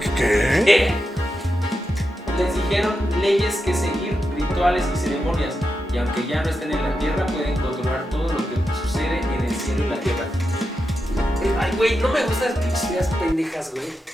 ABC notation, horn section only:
X:1
M:4/4
L:1/16
Q:"Swing 16ths" 1/4=108
K:Bbm
V:1 name="Horn section"
[DAB] z [DAB] z3 [DAB] z [DAB] z2 [DAB] z4 | [DAB] z [DAB] z3 [DAB] z [DAB] z2 [DAB] z3 [DAB] | [DEG=A] z [DEGA] z3 [DEGA] z [DEGA] z2 [DEGA] z4 | [DEG=A] z [DEGA] z3 [DEGA] z [DEGA] z2 [DEGA] z2 [DEGA] z |
[DAB] z [DAB] z3 [DAB] z [DAB] z2 [DAB] z4 | [DAB] z [DAB] z3 [DAB] z [DAB] z2 [DAB] z2 [DAB] z |]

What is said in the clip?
qué, qué? Les dijeron leyes que seguir, rituales y ceremonias. Y aunque ya no estén en la tierra, pueden controlar todo lo que sucede en el cielo y la tierra. Eh, Ay, güey, no me gustan las pinches ideas pendejas, güey.